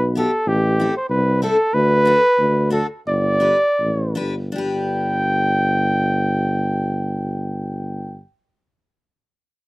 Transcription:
0.00 0.24 B1 medium
0.00 0.13 B4 loud
0.15 0.29 B3 soft
0.15 0.30 E4 soft
0.15 0.30 G4 medium
0.15 0.49 A4 medium
0.46 0.87 A1 loud
0.46 0.95 G4 loud
0.80 0.93 C4 medium
0.80 0.93 E4 medium
0.80 0.94 A4 medium
0.97 1.09 C5 medium
1.10 1.50 C2 loud
1.10 1.40 B4 medium
1.42 1.56 C4 medium
1.42 1.56 E4 medium
1.42 1.56 A4 medium
1.42 1.75 A4 loud
1.74 2.15 D2 loud
1.74 2.72 B4 loud
2.05 2.19 D4 medium
2.05 2.19 F#4 soft
2.05 2.20 A4 medium
2.39 2.82 D2 loud
2.70 2.85 D4 medium
2.70 2.86 F#4 medium
2.70 2.87 A4 medium
2.70 2.86 A4 medium
3.07 3.52 G1 medium
3.07 4.14 D5 loud
3.40 3.56 D4 medium
3.40 3.56 G4 medium
3.40 3.56 B4 medium
3.80 4.15 A1 medium
4.15 4.33 D4 medium
4.15 4.34 G4 medium
4.15 4.34 B4 medium
4.19 4.54 G1 medium
4.52 8.14 D4 medium
4.52 8.18 G4 medium
4.57 8.21 G1 medium
4.57 8.20 B4 medium
4.57 8.19 G5 medium

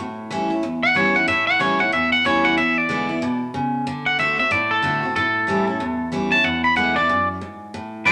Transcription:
0.00 0.60 A2 loud
0.30 0.50 E3 medium
0.30 0.50 G3 medium
0.30 0.50 C#4 loud
0.30 0.49 E4 loud
0.50 0.64 C#4 medium
0.50 0.63 E4 medium
0.63 1.25 E2 medium
0.83 0.96 F#5 loud
0.95 1.14 E3 medium
0.95 1.14 G3 medium
0.95 1.15 C#4 loud
0.95 1.13 E4 loud
0.95 1.15 C#5 medium
1.14 1.28 C#4 medium
1.14 1.27 E4 medium
1.14 1.28 F#5 medium
1.28 1.90 A2 loud
1.28 1.47 E5 loud
1.47 1.60 F#5 loud
1.59 1.79 E3 medium
1.59 1.79 G3 loud
1.59 1.80 C#4 loud
1.59 1.78 E4 loud
1.59 1.80 C#5 loud
1.79 1.93 C#4 soft
1.79 1.92 E4 medium
1.79 1.93 F#5 medium
1.92 2.55 E2 medium
1.92 2.12 E5 medium
2.12 2.25 F#5 loud
2.25 2.56 E3 medium
2.25 2.56 G3 medium
2.25 2.57 C#4 loud
2.25 2.57 E4 loud
2.25 2.45 C#5 medium
2.45 2.57 F#5 loud
2.58 3.20 E2 loud
2.58 2.78 E5 loud
2.78 3.40 D5 loud
2.89 3.08 D3 loud
2.89 3.09 G#3 medium
2.89 3.09 B3 loud
2.89 3.08 E4 medium
3.09 3.22 B3 medium
3.09 3.22 E4 medium
3.22 3.53 B2 medium
3.54 3.85 C#3 medium
3.87 4.17 D3 loud
4.06 4.19 F#5 loud
4.19 4.38 D3 medium
4.19 4.38 A3 medium
4.19 4.38 C4 medium
4.19 4.36 F#4 medium
4.19 4.38 E5 loud
4.38 4.51 C4 soft
4.38 4.50 F#4 medium
4.38 4.52 E5 medium
4.51 5.13 A2 loud
4.51 4.71 D5 loud
4.71 5.15 A4 loud
4.82 5.02 D3 medium
4.82 5.02 A3 loud
4.82 5.03 C4 loud
4.82 5.02 F#4 loud
5.03 5.16 C4 medium
5.03 5.15 F#4 medium
5.16 5.78 A2 loud
5.16 6.10 A4 loud
5.47 5.66 E3 medium
5.47 5.67 G3 loud
5.47 5.67 C#4 medium
5.47 5.66 E4 loud
5.67 5.81 C#4 medium
5.67 5.80 E4 medium
5.80 6.42 E2 medium
6.12 6.31 E3 medium
6.12 6.31 G3 loud
6.12 6.32 C#4 medium
6.12 6.30 E4 loud
6.31 6.45 C#4 medium
6.31 6.44 E4 medium
6.31 6.45 A5 loud
6.44 7.07 E2 loud
6.44 6.64 F#5 loud
6.64 6.76 B5 loud
6.76 6.95 D3 loud
6.76 6.96 G#3 loud
6.76 6.96 B3 loud
6.76 6.95 E4 medium
6.76 6.96 F#5 loud
6.96 7.10 B3 medium
6.96 7.09 E4 medium
6.96 7.28 D5 medium
7.09 7.41 F#2 medium
7.41 7.73 G#2 medium
7.74 8.11 A2 loud
8.05 8.11 E3 loud
8.05 8.11 G3 medium
8.05 8.11 C#4 medium
8.05 8.11 E4 medium
8.05 8.11 C#5 medium
8.05 8.11 E5 medium

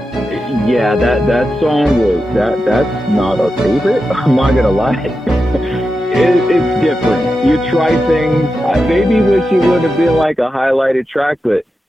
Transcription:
0.00 1.81 G#5 medium
0.12 0.20 B1 medium
0.12 0.21 B1 medium
0.12 0.22 B2 medium
0.12 0.33 G#3 medium
0.12 1.86 G#3 medium
0.12 1.86 G#4 loud
0.12 0.33 E5 medium
0.34 0.44 B2 medium
0.34 0.42 G#3 medium
0.34 0.42 G#4 medium
0.55 0.63 B1 medium
0.55 0.65 B1 medium
0.55 0.65 B2 medium
0.55 0.64 G#3 medium
0.55 0.65 C#5 medium
0.77 taiko mid medium
0.98 1.07 B1 medium
0.98 1.06 B1 medium
0.98 1.08 B2 medium
0.98 1.19 G#3 medium
0.98 1.19 E5 medium
0.98 taiko medium
1.20 taiko mid medium
1.42 1.50 B1 medium
1.42 1.51 B2 medium
1.42 1.50 G#3 medium
1.42 1.51 C#5 medium
1.42 taiko mid medium
1.64 1.72 B2 medium
1.64 1.72 G#3 medium
1.64 1.73 G#4 medium
1.84 1.94 B1 medium
1.84 1.94 B2 medium
1.84 3.54 F#3 medium
1.84 2.05 A3 medium
1.84 3.54 F#4 loud
1.84 2.06 D5 medium
1.84 5.27 F#5 medium
1.84 taiko loud
2.28 2.37 B1 medium
2.28 2.36 B2 medium
2.28 2.37 A3 medium
2.28 2.38 A4 medium
2.71 2.80 B1 medium
2.71 2.79 B2 medium
2.71 2.91 A3 medium
2.71 2.92 D5 medium
2.93 3.01 B2 medium
2.93 3.01 A3 medium
2.93 3.02 F#4 medium
3.14 3.22 B1 medium
3.14 3.23 B1 medium
3.14 3.22 B2 medium
3.14 3.22 A3 medium
3.14 3.22 A4 medium
3.35 3.43 B2 medium
3.35 3.44 A3 medium
3.35 3.44 F#4 medium
3.56 3.65 B1 medium
3.56 3.66 B1 loud
3.56 3.64 B2 medium
3.56 5.11 D3 medium
3.56 3.77 A3 medium
3.56 5.25 D4 loud
3.56 3.77 D5 medium
3.78 3.87 B2 medium
3.78 3.86 A3 medium
3.78 3.87 F#4 medium
4.00 4.08 B1 medium
4.00 4.09 B1 medium
4.00 4.08 B2 medium
4.00 4.08 A3 medium
4.00 4.08 A4 medium
4.22 taiko mid medium
4.42 4.50 B1 medium
4.42 4.52 B1 medium
4.42 4.51 B2 medium
4.42 4.63 A3 medium
4.42 4.63 D5 medium
4.42 taiko medium
4.64 taiko mid medium
4.85 4.94 B1 medium
4.85 4.95 B2 medium
4.85 4.93 A3 medium
4.85 4.94 A4 medium
4.85 taiko mid medium
5.06 5.16 B2 medium
5.06 5.14 A3 medium
5.06 5.16 F#4 medium
5.28 5.37 B1 loud
5.28 5.37 B1 medium
5.28 6.55 B2 medium
5.28 5.37 B2 loud
5.28 6.99 F#3 loud
5.28 5.49 B3 loud
5.28 6.85 F#4 loud
5.28 5.49 D5 medium
5.28 8.71 F#5 medium
5.28 taiko loud
5.70 5.80 B1 medium
5.70 5.79 B1 medium
5.70 5.80 B2 medium
5.70 5.78 B3 medium
5.70 5.80 B4 medium
6.14 6.23 B1 loud
6.14 6.23 B2 loud
6.14 6.35 B3 medium
6.14 6.35 D5 medium
6.36 6.46 B2 medium
6.36 6.44 B3 medium
6.36 6.45 F#4 medium
6.57 6.66 B1 medium
6.57 6.67 B1 medium
6.57 6.67 B2 medium
6.57 6.65 B3 medium
6.57 6.67 B4 medium
6.79 6.90 B2 medium
6.79 6.88 B3 medium
6.79 6.87 F#4 medium
7.02 7.11 B1 loud
7.02 7.10 B1 medium
7.02 7.11 B2 medium
7.02 7.22 B3 medium
7.02 7.87 B3 loud
7.02 7.87 B4 loud
7.02 7.22 D5 medium
7.23 7.33 B2 medium
7.23 7.33 B3 medium
7.23 7.31 F#4 medium
7.45 7.53 B1 medium
7.45 7.54 B1 medium
7.45 7.55 B2 medium
7.45 7.54 B3 medium
7.45 7.53 B4 medium
7.68 taiko mid medium
7.87 7.97 B1 medium
7.87 7.97 B1 loud
7.87 7.97 B2 medium
7.87 8.52 B3 loud
7.87 8.09 B3 medium
7.87 8.53 B4 loud
7.87 8.08 D5 medium
7.87 taiko medium
8.11 taiko mid medium
8.31 8.39 B1 medium
8.31 8.40 B1 medium
8.31 8.41 B2 medium
8.31 8.41 B3 medium
8.31 8.39 B4 medium
8.31 taiko mid medium
8.52 8.62 B2 medium
8.52 8.63 B3 medium
8.52 8.76 C#4 medium
8.52 8.60 F#4 medium
8.52 8.76 C#5 loud
8.74 8.82 B1 medium
8.74 8.84 B1 loud
8.74 10.01 B2 medium
8.74 8.84 B2 loud
8.74 9.62 B3 loud
8.74 8.96 B3 medium
8.74 9.62 B4 loud
8.74 8.95 E5 medium
8.74 10.23 G5 medium
8.74 taiko loud
9.18 9.27 B1 medium
9.18 9.26 B1 medium
9.18 9.28 B2 medium
9.18 9.28 B3 medium
9.18 9.26 B4 medium
9.61 9.70 B1 loud
9.61 9.71 B2 loud
9.61 10.23 G3 medium
9.61 9.82 B3 medium
9.61 10.23 G4 loud
9.61 9.82 E5 medium
9.83 9.92 B2 medium
9.83 9.92 B3 medium
9.83 9.91 G4 medium
10.04 10.14 B1 medium
10.04 10.13 B1 medium
10.04 10.14 B2 medium
10.04 10.13 B3 medium
10.04 10.12 B4 medium

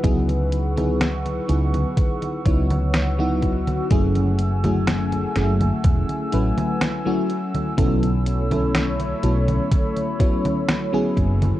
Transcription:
0.00 1.37 C#2 loud
0.00 0.71 F#3 medium
0.00 0.71 B3 medium
0.00 0.71 D#4 medium
0.00 0.71 E4 medium
0.00 3.87 B4 medium
0.00 7.74 F#5 medium
0.00 11.59 E6 medium
0.00 kick loud
0.00 closed hi-hat medium
0.00 high conga soft
0.04 0.71 G#4 loud
0.04 3.87 C#6 medium
0.29 closed hi-hat soft
0.29 high conga soft
0.52 closed hi-hat medium
0.76 1.43 F#3 medium
0.76 1.43 B3 medium
0.76 1.43 D#4 medium
0.76 1.43 E4 medium
0.76 1.44 G#4 medium
0.76 closed hi-hat soft
0.76 high conga medium
1.01 snare loud
1.01 closed hi-hat medium
1.01 high conga soft
1.26 closed hi-hat soft
1.26 high conga soft
1.48 1.83 C#2 medium
1.48 2.40 F#3 medium
1.48 2.40 B3 medium
1.48 2.40 D#4 medium
1.48 2.40 E4 medium
1.48 2.40 G#4 medium
1.48 closed hi-hat medium
1.74 closed hi-hat soft
1.74 high conga medium
1.97 kick loud
1.97 closed hi-hat medium
1.97 high conga soft
2.22 closed hi-hat soft
2.22 high conga soft
2.45 3.79 C#2 medium
2.45 3.13 F#3 medium
2.45 3.13 B3 medium
2.45 3.13 D#4 medium
2.45 3.13 E4 medium
2.45 3.13 C#5 medium
2.45 kick loud
2.45 closed hi-hat medium
2.70 closed hi-hat soft
2.70 high conga medium
2.94 snare loud
2.94 closed hi-hat medium
2.94 high conga soft
3.18 3.85 F#3 loud
3.18 3.85 B3 medium
3.18 3.85 D#4 medium
3.18 3.86 E4 medium
3.18 3.86 F#4 loud
3.18 high conga soft
3.42 kick medium
3.42 closed hi-hat soft
3.67 closed hi-hat soft
3.67 high conga medium
3.90 5.24 F#1 loud
3.90 4.58 F#3 medium
3.90 4.58 A3 medium
3.90 7.74 A3 medium
3.90 4.58 C#4 medium
3.90 4.59 E4 medium
3.90 4.59 G#4 loud
3.90 5.83 G#5 medium
3.90 kick loud
3.90 closed hi-hat medium
3.90 high conga soft
4.15 closed hi-hat soft
4.15 high conga soft
4.39 closed hi-hat medium
4.64 5.30 F#3 medium
4.64 5.30 A3 medium
4.64 5.31 C#4 medium
4.64 5.31 E4 medium
4.64 5.31 G#4 medium
4.64 closed hi-hat soft
4.64 high conga medium
4.87 snare loud
4.87 closed hi-hat medium
4.87 high conga soft
5.12 closed hi-hat soft
5.12 high conga soft
5.35 5.70 F#1 loud
5.35 6.27 F#3 medium
5.35 6.27 A3 medium
5.35 6.27 C#4 medium
5.35 6.27 E4 medium
5.35 6.28 G#4 medium
5.35 snare medium
5.35 closed hi-hat medium
5.61 closed hi-hat soft
5.61 high conga medium
5.84 6.02 E1 medium
5.84 7.76 G#5 medium
5.84 kick loud
5.84 closed hi-hat medium
5.84 high conga soft
6.09 closed hi-hat soft
6.09 high conga soft
6.32 6.50 A1 medium
6.32 7.00 F#3 medium
6.32 7.00 A3 medium
6.32 7.00 C#4 medium
6.32 7.00 E4 medium
6.32 7.01 B4 medium
6.32 closed hi-hat medium
6.58 closed hi-hat soft
6.58 high conga medium
6.81 snare loud
6.81 closed hi-hat medium
6.81 high conga soft
7.05 7.72 F#3 loud
7.05 7.72 A3 medium
7.05 7.72 C#4 medium
7.05 7.73 E4 medium
7.05 7.73 F#4 loud
7.05 high conga soft
7.30 closed hi-hat soft
7.55 closed hi-hat soft
7.55 high conga medium
7.77 9.12 B1 loud
7.77 8.45 F#3 loud
7.77 11.59 A3 medium
7.77 8.45 B3 medium
7.77 8.45 C#4 medium
7.77 8.46 E4 medium
7.77 8.46 A4 loud
7.77 11.59 C#5 medium
7.77 11.59 B5 medium
7.77 kick loud
7.77 closed hi-hat medium
7.77 high conga soft
8.03 closed hi-hat soft
8.03 high conga soft
8.26 closed hi-hat medium
8.51 9.17 F#3 medium
8.51 9.17 B3 medium
8.51 9.18 C#4 medium
8.51 9.18 E4 medium
8.51 9.18 A4 medium
8.51 closed hi-hat soft
8.51 high conga medium
8.75 snare loud
8.75 closed hi-hat loud
8.75 high conga soft
9.00 closed hi-hat soft
9.00 high conga soft
9.23 9.57 B1 loud
9.23 10.14 F#3 medium
9.23 10.14 B3 medium
9.23 10.14 C#4 medium
9.23 10.15 E4 medium
9.23 10.15 A4 medium
9.23 closed hi-hat medium
9.48 closed hi-hat soft
9.48 high conga medium
9.72 kick loud
9.72 closed hi-hat medium
9.72 high conga soft
9.97 closed hi-hat soft
9.97 high conga soft
10.19 10.87 F#3 medium
10.19 10.87 B3 medium
10.19 10.87 C#4 medium
10.19 10.88 E4 medium
10.19 10.88 C#5 medium
10.19 kick loud
10.19 closed hi-hat medium
10.45 closed hi-hat soft
10.45 high conga medium
10.69 snare loud
10.69 closed hi-hat medium
10.69 high conga soft
10.93 11.59 F#3 loud
10.93 11.59 B3 medium
10.93 11.59 C#4 medium
10.93 11.59 E4 medium
10.93 11.59 G#4 loud
10.93 high conga soft
11.17 11.51 F#1 loud
11.17 kick medium
11.17 closed hi-hat soft
11.42 closed hi-hat soft
11.42 high conga medium

